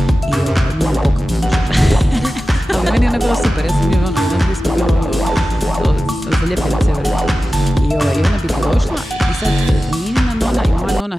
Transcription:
Already playing: analog synth pad A3 C#4 F#4
0.09 kick, closed hi-hat, cabasa
0.22 synth bell E5, closed hi-hat, cabasa
0.33 wobble bass F#2, synth bell E5, clap, closed hi-hat, open hi-hat, cabasa, high woodblock
0.46 snare, closed hi-hat, cabasa
0.57 kick, snare, clap, closed hi-hat, cabasa
0.70 closed hi-hat, cabasa
0.81 wobble bass A1, closed hi-hat, open hi-hat, cabasa
0.94 closed hi-hat, cabasa
1.05 wobble bass F#1, kick, closed hi-hat, cabasa
1.19 closed hi-hat, cabasa
1.29 wobble bass A1, closed hi-hat, open hi-hat, cabasa
1.42 synth bell F#5, snare, closed hi-hat, cabasa
1.53 synth bell F#5, kick, snare, clap, closed hi-hat, cabasa
1.66 wobble bass F#1, closed hi-hat, cabasa
1.77 synth bell F#5, closed hi-hat, open hi-hat, cabasa
1.90 wobble bass F#1, closed hi-hat, cabasa
2.01 wobble bass F#1, analog synth pad E4, kick, closed hi-hat, cabasa
2.15 closed hi-hat, cabasa
2.25 closed hi-hat, open hi-hat, cabasa, high woodblock
2.38 snare, closed hi-hat, cabasa
2.49 kick, snare, clap, closed hi-hat, cabasa
2.62 closed hi-hat, cabasa
2.73 wobble bass A1, closed hi-hat, open hi-hat, cabasa
2.86 closed hi-hat, cabasa
2.97 wobble bass F#1, kick, closed hi-hat, cabasa
3.10 closed hi-hat, cabasa
3.21 synth bell F#5, closed hi-hat, open hi-hat, cabasa
3.34 synth bell F#5, snare, closed hi-hat, cabasa
3.45 wobble bass A1, kick, snare, clap, closed hi-hat, cabasa
3.58 closed hi-hat, cabasa
3.69 wobble bass F#1, synth bell A5, closed hi-hat, open hi-hat, cabasa
3.82 closed hi-hat, cabasa
3.93 kick, closed hi-hat, cabasa
4.06 closed hi-hat, cabasa
4.17 wobble bass F#2, synth bell A5, clap, closed hi-hat, open hi-hat, cabasa, high woodblock
4.30 snare, closed hi-hat, cabasa
4.41 kick, snare, clap, closed hi-hat, cabasa
4.54 closed hi-hat, cabasa
4.65 wobble bass A1, closed hi-hat, open hi-hat, cabasa
4.78 closed hi-hat, cabasa
4.89 wobble bass F#1, kick, closed hi-hat, cabasa
5.02 closed hi-hat, cabasa
5.13 closed hi-hat, open hi-hat, cabasa
5.26 synth bell A5, snare, closed hi-hat, cabasa
5.37 wobble bass A1, synth bell A5, kick, snare, clap, closed hi-hat, cabasa
5.50 closed hi-hat, cabasa
5.61 wobble bass F#1, closed hi-hat, open hi-hat, cabasa
5.74 closed hi-hat, cabasa
5.85 wobble bass F#1, kick, closed hi-hat, cabasa
5.98 closed hi-hat, cabasa
6.09 closed hi-hat, open hi-hat, cabasa, high woodblock
6.22 snare, closed hi-hat, cabasa
6.33 kick, snare, clap, closed hi-hat, cabasa
6.46 closed hi-hat, cabasa
6.57 wobble bass A1, closed hi-hat, open hi-hat, cabasa
6.71 closed hi-hat, cabasa
6.81 wobble bass F#1, kick, closed hi-hat, cabasa
6.95 closed hi-hat, cabasa
7.05 synth bell F#5, closed hi-hat, open hi-hat, cabasa
7.18 synth bell F#5, snare, closed hi-hat, cabasa
7.29 wobble bass A1, kick, snare, clap, closed hi-hat, cabasa
7.42 closed hi-hat, cabasa
7.53 wobble bass F#1, synth bell A5, snare, closed hi-hat, open hi-hat, cabasa
7.66 closed hi-hat, cabasa
7.77 kick, closed hi-hat, cabasa
7.90 synth bell E5, closed hi-hat, cabasa
8.01 wobble bass F#2, synth bell E5, clap, closed hi-hat, open hi-hat, cabasa, high woodblock
8.14 snare, closed hi-hat, cabasa
8.25 kick, snare, clap, closed hi-hat, cabasa
8.38 closed hi-hat, cabasa
8.49 wobble bass A1, snare, closed hi-hat, open hi-hat, cabasa
8.63 closed hi-hat, cabasa, high woodblock
8.73 wobble bass F#1, kick, reverse cymbal, cabasa
8.87 closed hi-hat, cabasa
8.97 closed hi-hat, open hi-hat, cabasa
9.11 synth bell F#5, closed hi-hat, cabasa
9.21 synth bell F#5, kick, snare, clap, closed hi-hat, cabasa
9.35 closed hi-hat, cabasa
9.45 wobble bass F#1, synth bell F#5, closed hi-hat, open hi-hat, cabasa
9.59 closed hi-hat, cabasa
9.69 wobble bass F#1, analog synth pad B3 F#4, kick, closed hi-hat, crash, cabasa
9.82 closed hi-hat, cabasa
9.93 closed hi-hat, open hi-hat, cabasa, high woodblock
10.06 snare, closed hi-hat, cabasa
10.17 kick, snare, clap, closed hi-hat, cabasa
10.30 closed hi-hat, cabasa
10.41 wobble bass A1, closed hi-hat, open hi-hat, cabasa
10.54 closed hi-hat, cabasa
10.65 wobble bass F#1, kick, closed hi-hat, cabasa
10.78 closed hi-hat, cabasa
10.89 synth bell F#5, closed hi-hat, open hi-hat, cabasa

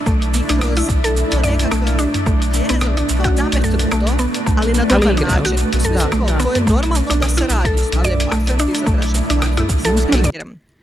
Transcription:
Already playing: ambient pad A3 D4 E4 D5 E5
0.06 sub bass B1, synth pluck A3, kick, cabasa
0.22 closed hi-hat, cabasa
0.34 cabasa
0.49 sub bass B1, synth pluck D4, closed hi-hat, cabasa
0.61 cross-stick, cabasa
0.77 synth pluck E4, closed hi-hat, cabasa
0.89 sub bass B1, kick, cabasa
1.04 synth pluck A4, closed hi-hat, cabasa
1.17 cabasa
1.32 sub bass B1, closed hi-hat, cabasa
1.43 synth pluck D5, mid tom, cabasa
1.59 closed hi-hat, cabasa
1.71 sub bass B1, synth pluck A3, cross-stick, cabasa
1.87 closed hi-hat, cabasa
1.99 synth pluck D4, cabasa
2.14 closed hi-hat, mid tom, cabasa
2.26 sub bass B1, synth pluck A3, ambient pad F#4 B4, kick, cabasa
2.42 closed hi-hat, cabasa
2.54 cabasa
2.69 sub bass B1, synth pluck B3, closed hi-hat, cabasa
2.81 cross-stick, cabasa
2.97 synth pluck D4, closed hi-hat, cabasa
3.09 sub bass B1, cabasa
3.24 synth pluck F#4, kick, closed hi-hat, cabasa
3.37 cabasa
3.52 sub bass B1, closed hi-hat, cabasa
3.64 synth pluck A4, mid tom, cabasa
3.79 closed hi-hat, cabasa
3.92 sub bass B1, synth pluck A3, cross-stick, cabasa
4.07 closed hi-hat, cabasa
4.19 synth pluck B3, cabasa
4.34 closed hi-hat, cabasa
4.46 sub bass B1, synth pluck A3, kick, cabasa
4.62 closed hi-hat, cabasa
4.74 cabasa
4.90 sub bass B1, synth pluck B3, closed hi-hat, cabasa
5.02 cross-stick, cabasa
5.17 synth pluck D4, closed hi-hat, cabasa
5.29 sub bass B1, kick, cabasa
5.45 synth pluck F#4, closed hi-hat, cabasa
5.57 cabasa
5.73 sub bass B1, closed hi-hat, cabasa
5.85 synth pluck A4, mid tom, cabasa
6.00 closed hi-hat, cabasa
6.12 sub bass B1, synth pluck A3, cross-stick, cabasa
6.28 closed hi-hat, cabasa
6.40 synth pluck B3, cabasa
6.55 closed hi-hat, mid tom, cabasa
6.66 sub bass B1, ambient pad A3 D4 E4 D5 E5, synth pluck A3, kick, cabasa
6.83 closed hi-hat, cabasa
6.95 cabasa
7.10 sub bass B1, synth pluck D4, closed hi-hat, cabasa
7.22 cross-stick, cabasa
7.37 synth pluck E4, closed hi-hat, cabasa
7.49 sub bass B1, cabasa
7.65 synth pluck A4, kick, closed hi-hat, cabasa
7.77 cabasa
7.92 sub bass B1, closed hi-hat, cabasa
8.04 synth pluck D5, mid tom, cabasa
8.20 closed hi-hat, cabasa
8.31 sub bass B1, synth pluck A3, cross-stick, cabasa
8.47 closed hi-hat, cabasa
8.59 synth pluck D4, cabasa
8.75 closed hi-hat, cabasa
8.86 sub bass B1, synth pluck A3, ambient pad F#5, kick, cabasa
9.02 closed hi-hat, cabasa
9.14 cabasa
9.29 sub bass B1, synth pluck D4, closed hi-hat, cabasa
9.42 cross-stick, cabasa
9.57 synth pluck E4, cross-stick, closed hi-hat, mid tom, cabasa
9.69 sub bass B1, kick, cabasa
9.85 synth pluck A4, closed hi-hat, cabasa
9.97 cabasa
10.12 sub bass B1, closed hi-hat, cabasa
10.24 synth pluck D5, mid tom, cabasa

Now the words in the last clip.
i kroz to nekakav, ha ja ne znam, kao nametnuto, ali na Ali dobar jel? način. U smislu Da, kao, da. to je normalno da se radi. Stavljaj parfem, ti sad trebaš imati parfem. Mislim, karikiram.